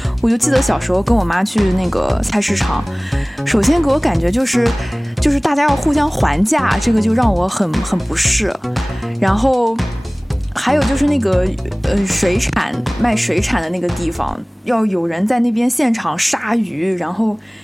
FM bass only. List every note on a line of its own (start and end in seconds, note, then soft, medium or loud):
0.05 0.26 B1 loud
0.43 0.54 B2 loud
0.69 0.80 B1 loud
0.81 1.03 A#1 loud
1.07 1.29 G#1 medium
1.58 1.80 G#1 loud
1.84 2.06 D#1 medium
2.10 2.31 F#1 loud
2.48 2.59 F#2 loud
2.74 2.85 F#1 loud
2.87 3.08 F#2 medium
3.12 3.23 C#3 medium
3.38 3.49 C#3 loud
3.51 3.62 C#2 medium
3.77 3.87 F#1 medium
3.89 4.00 G#1 loud
4.02 4.13 A#1 medium
4.15 4.37 B1 medium
4.54 4.64 B2 loud
4.79 4.90 B1 medium
4.92 5.14 A#2 medium
5.18 5.39 A#1 loud
5.69 5.91 A#1 loud
5.95 6.16 D#1 loud
6.20 6.42 F#1 loud
6.59 6.70 F#2 loud
6.84 6.95 F#1 loud
6.97 7.19 F#2 loud
7.23 7.45 C#2 loud
8.00 8.21 A#1 medium
8.25 8.47 B1 medium
8.64 8.75 B2 loud
8.89 9.00 B1 medium
9.02 9.24 A#2 loud
9.28 9.50 A#1 loud
9.79 10.01 A#1 loud
10.05 10.26 D#1 medium
10.30 10.52 F#1 loud
10.69 10.80 F#2 loud
10.94 11.05 F#1 medium
11.07 11.29 F#2 medium
11.33 11.44 B1 loud
11.45 11.56 A1 medium
11.59 11.69 B1 medium
11.71 11.82 A1 medium
11.84 11.95 F#1 loud
12.10 12.21 G#1 medium
12.22 12.33 A1 medium
12.35 12.57 B1 loud
12.74 12.85 B2 medium
12.99 13.10 B1 medium
13.12 13.34 A#2 medium
13.38 13.60 A#1 medium
13.89 14.11 A#1 loud
14.15 14.34 D#1 medium